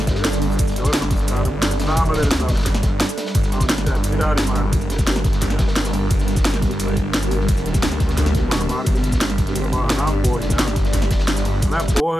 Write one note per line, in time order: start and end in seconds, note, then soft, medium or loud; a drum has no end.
0.00 12.00 G3 medium
0.00 12.00 D4 medium
0.00 3.31 A4 medium
0.00 3.33 D5 loud
0.07 0.58 G1 loud
0.07 kick loud
0.07 snare loud
0.07 closed hi-hat medium
0.15 snare loud
0.15 closed hi-hat medium
0.24 snare loud
0.24 closed hi-hat loud
0.24 ride medium
0.24 shaker medium
0.33 snare loud
0.33 closed hi-hat medium
0.33 closed hi-hat soft
0.33 shaker medium
0.42 snare soft
0.42 open hi-hat medium
0.59 0.92 G1 loud
0.59 kick loud
0.59 closed hi-hat loud
0.59 closed hi-hat medium
0.59 ride medium
0.59 shaker medium
0.68 snare soft
0.68 shaker soft
0.76 snare soft
0.76 closed hi-hat medium
0.85 kick loud
0.85 snare medium
0.85 shaker medium
0.93 1.44 G1 loud
0.93 snare loud
0.93 closed hi-hat loud
0.93 closed hi-hat medium
0.93 ride medium
0.93 shaker medium
1.02 snare medium
1.02 closed hi-hat soft
1.02 shaker soft
1.11 kick loud
1.11 snare soft
1.11 closed hi-hat medium
1.19 snare soft
1.19 closed hi-hat soft
1.28 closed hi-hat loud
1.28 ride medium
1.28 shaker medium
1.37 closed hi-hat soft
1.45 2.30 G1 loud
1.45 kick medium
1.45 closed hi-hat medium
1.62 snare loud
1.62 closed hi-hat loud
1.62 closed hi-hat medium
1.62 ride medium
1.62 shaker medium
1.71 snare soft
1.71 closed hi-hat soft
1.71 shaker medium
1.79 snare medium
1.79 snare soft
1.79 closed hi-hat medium
1.79 open hi-hat medium
1.84 snare medium
1.84 closed hi-hat medium
1.88 snare loud
1.88 closed hi-hat medium
1.97 kick loud
1.97 closed hi-hat loud
1.97 closed hi-hat medium
1.97 ride medium
1.97 shaker medium
2.06 closed hi-hat soft
2.06 shaker soft
2.14 snare medium
2.14 closed hi-hat medium
2.18 snare medium
2.18 closed hi-hat medium
2.23 kick loud
2.23 snare loud
2.23 snare soft
2.23 closed hi-hat medium
2.23 shaker medium
2.31 2.47 D2 loud
2.31 snare loud
2.31 closed hi-hat loud
2.31 closed hi-hat medium
2.31 ride medium
2.31 shaker medium
2.40 snare medium
2.40 closed hi-hat soft
2.40 shaker soft
2.48 2.82 G1 loud
2.48 kick loud
2.48 snare medium
2.48 closed hi-hat medium
2.53 snare medium
2.53 closed hi-hat medium
2.57 snare medium
2.57 closed hi-hat soft
2.57 closed hi-hat medium
2.61 snare medium
2.61 closed hi-hat medium
2.66 kick medium
2.66 snare soft
2.66 closed hi-hat loud
2.66 closed hi-hat medium
2.66 ride medium
2.66 shaker medium
2.74 snare medium
2.74 closed hi-hat soft
2.83 3.00 G1 loud
2.83 kick loud
2.83 snare soft
2.83 closed hi-hat medium
2.83 shaker soft
3.00 snare loud
3.00 closed hi-hat medium
3.00 closed hi-hat loud
3.00 ride medium
3.00 shaker medium
3.09 closed hi-hat soft
3.09 shaker medium
3.17 snare loud
3.17 snare soft
3.17 closed hi-hat medium
3.17 open hi-hat medium
3.17 shaker soft
3.26 snare loud
3.26 closed hi-hat medium
3.34 3.68 G1 loud
3.34 12.00 G4 medium
3.34 8.84 A#4 medium
3.34 kick loud
3.34 closed hi-hat loud
3.34 ride medium
3.34 shaker soft
3.43 snare soft
3.43 shaker soft
3.52 snare soft
3.52 closed hi-hat medium
3.60 kick loud
3.60 snare medium
3.60 shaker medium
3.69 4.20 G1 loud
3.69 snare loud
3.69 closed hi-hat loud
3.69 closed hi-hat medium
3.69 ride medium
3.69 shaker medium
3.78 snare medium
3.78 closed hi-hat soft
3.78 shaker soft
3.86 kick loud
3.86 snare soft
3.86 closed hi-hat medium
3.95 snare soft
3.95 closed hi-hat soft
4.04 closed hi-hat loud
4.04 ride medium
4.04 shaker medium
4.12 closed hi-hat soft
4.21 4.81 G1 loud
4.21 kick medium
4.21 closed hi-hat medium
4.38 snare loud
4.38 closed hi-hat loud
4.38 closed hi-hat medium
4.38 ride medium
4.38 shaker medium
4.47 snare soft
4.47 closed hi-hat soft
4.47 shaker medium
4.55 snare soft
4.55 closed hi-hat medium
4.55 open hi-hat medium
4.73 kick loud
4.73 closed hi-hat medium
4.73 ride medium
4.73 shaker soft
4.81 5.06 F#1 loud
4.81 closed hi-hat soft
4.81 shaker soft
4.90 snare medium
4.90 closed hi-hat medium
4.98 kick loud
4.98 snare soft
4.98 shaker medium
5.07 5.58 G1 loud
5.07 snare loud
5.07 closed hi-hat loud
5.07 closed hi-hat medium
5.07 ride medium
5.07 shaker soft
5.16 snare medium
5.16 closed hi-hat soft
5.16 shaker soft
5.24 kick loud
5.24 snare medium
5.24 closed hi-hat medium
5.33 snare medium
5.33 closed hi-hat soft
5.42 kick medium
5.42 snare soft
5.42 closed hi-hat loud
5.42 closed hi-hat medium
5.42 ride medium
5.42 shaker soft
5.50 snare medium
5.50 closed hi-hat soft
5.59 6.09 G1 loud
5.59 kick loud
5.59 snare loud
5.59 closed hi-hat medium
5.68 snare loud
5.68 closed hi-hat medium
5.76 snare loud
5.76 closed hi-hat medium
5.76 closed hi-hat loud
5.76 ride medium
5.76 shaker soft
5.84 snare loud
5.84 closed hi-hat medium
5.84 closed hi-hat soft
5.84 shaker medium
5.93 snare soft
5.93 open hi-hat medium
6.11 6.44 G1 loud
6.11 kick loud
6.11 closed hi-hat medium
6.11 ride medium
6.11 shaker soft
6.19 snare soft
6.19 shaker soft
6.28 snare soft
6.28 closed hi-hat medium
6.36 kick loud
6.36 snare medium
6.36 shaker medium
6.44 6.95 G1 loud
6.44 snare loud
6.44 closed hi-hat medium
6.44 closed hi-hat loud
6.44 ride medium
6.44 shaker soft
6.54 snare medium
6.54 closed hi-hat soft
6.54 shaker soft
6.62 kick loud
6.62 snare soft
6.62 closed hi-hat medium
6.71 snare soft
6.71 closed hi-hat soft
6.80 closed hi-hat medium
6.80 closed hi-hat loud
6.80 ride medium
6.80 shaker soft
6.88 closed hi-hat soft
6.96 7.82 G1 loud
6.96 kick medium
6.96 closed hi-hat medium
7.13 snare loud
7.13 closed hi-hat loud
7.13 ride medium
7.13 shaker soft
7.23 snare soft
7.23 closed hi-hat soft
7.23 shaker medium
7.31 snare soft
7.31 closed hi-hat medium
7.31 open hi-hat medium
7.40 snare soft
7.48 kick loud
7.48 snare soft
7.48 closed hi-hat medium
7.48 ride medium
7.48 shaker soft
7.57 closed hi-hat medium
7.57 shaker soft
7.66 snare soft
7.66 closed hi-hat medium
7.74 kick loud
7.74 snare soft
7.74 closed hi-hat medium
7.74 shaker medium
7.83 8.68 D2 loud
7.83 snare loud
7.83 closed hi-hat medium
7.83 ride medium
7.83 shaker medium
7.92 snare medium
7.92 closed hi-hat soft
7.92 shaker soft
8.00 kick loud
8.00 snare soft
8.00 closed hi-hat medium
8.09 snare medium
8.09 closed hi-hat soft
8.17 kick medium
8.17 snare soft
8.17 closed hi-hat medium
8.17 ride medium
8.17 shaker medium
8.26 snare medium
8.26 closed hi-hat soft
8.35 kick loud
8.35 snare soft
8.35 closed hi-hat medium
8.52 snare loud
8.52 closed hi-hat medium
8.52 ride medium
8.52 shaker soft
8.61 closed hi-hat soft
8.61 shaker medium
8.69 snare soft
8.69 open hi-hat medium
8.86 9.20 G1 loud
8.86 12.00 D5 loud
8.86 kick loud
8.86 closed hi-hat medium
8.86 ride medium
8.86 shaker medium
8.95 snare soft
8.95 shaker soft
9.04 snare soft
9.04 closed hi-hat medium
9.12 kick loud
9.12 snare medium
9.12 shaker medium
9.21 9.71 G1 loud
9.21 snare loud
9.21 closed hi-hat medium
9.21 ride medium
9.21 shaker medium
9.30 snare medium
9.30 closed hi-hat soft
9.30 shaker soft
9.38 kick loud
9.38 snare soft
9.38 closed hi-hat medium
9.47 snare soft
9.47 closed hi-hat soft
9.56 closed hi-hat medium
9.56 ride medium
9.56 shaker medium
9.64 closed hi-hat soft
9.73 10.33 G1 loud
9.73 kick medium
9.73 closed hi-hat medium
9.90 snare loud
9.90 closed hi-hat medium
9.90 ride medium
9.90 shaker medium
9.98 snare soft
9.98 closed hi-hat soft
9.98 shaker medium
10.07 snare soft
10.07 closed hi-hat medium
10.07 open hi-hat medium
10.24 kick loud
10.24 closed hi-hat medium
10.24 ride medium
10.24 shaker medium
10.33 10.58 F#1 loud
10.33 closed hi-hat soft
10.33 shaker soft
10.41 snare medium
10.41 closed hi-hat medium
10.50 kick loud
10.50 snare soft
10.50 shaker medium
10.58 11.09 G1 loud
10.58 snare loud
10.58 closed hi-hat loud
10.58 closed hi-hat medium
10.58 ride medium
10.58 shaker medium
10.67 snare medium
10.67 closed hi-hat soft
10.67 shaker soft
10.76 kick loud
10.76 snare soft
10.76 closed hi-hat medium
10.84 snare medium
10.84 closed hi-hat soft
10.93 kick medium
10.93 snare soft
10.93 closed hi-hat medium
10.93 closed hi-hat loud
10.93 ride medium
10.93 shaker medium
11.02 snare medium
11.02 closed hi-hat soft
11.11 11.61 G1 loud
11.11 kick loud
11.11 snare loud
11.11 closed hi-hat medium
11.19 snare loud
11.19 closed hi-hat medium
11.28 snare loud
11.28 closed hi-hat medium
11.28 ride medium
11.28 shaker medium
11.37 snare loud
11.37 closed hi-hat soft
11.37 closed hi-hat medium
11.37 shaker medium
11.44 snare soft
11.44 open hi-hat medium
11.62 11.95 G1 loud
11.62 kick loud
11.62 closed hi-hat medium
11.62 closed hi-hat loud
11.62 ride medium
11.62 shaker medium
11.71 snare soft
11.71 shaker soft
11.80 snare soft
11.80 closed hi-hat medium
11.88 kick loud
11.88 snare medium
11.88 shaker medium
11.96 12.00 G1 loud
11.96 snare loud
11.96 closed hi-hat medium
11.96 closed hi-hat loud
11.96 ride medium
11.96 shaker medium